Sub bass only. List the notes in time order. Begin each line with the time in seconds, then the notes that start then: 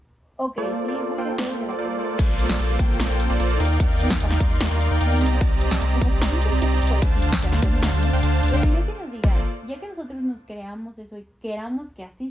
2.19 A#1
2.49 A#1
2.59 A#1
2.79 A#1
2.99 A#1
3.10 A#1
3.30 A#1
3.40 A#1
3.60 D#2
3.80 D#2
4.10 D#2
4.20 D#2
4.40 D#2
4.61 D#2
4.71 D#2
4.91 D#2
5.01 D#2
5.21 C2
5.41 C2
5.71 C2
5.81 C2
6.02 C2
6.22 C2
6.32 C2
6.52 C2
6.62 C2
6.82 C2
7.02 D2
7.32 D2
7.42 D2
7.62 D2
7.83 D2
7.93 D2
8.13 D2
8.23 D2
8.43 D2
8.53 D2
8.63 A#1
9.24 A#1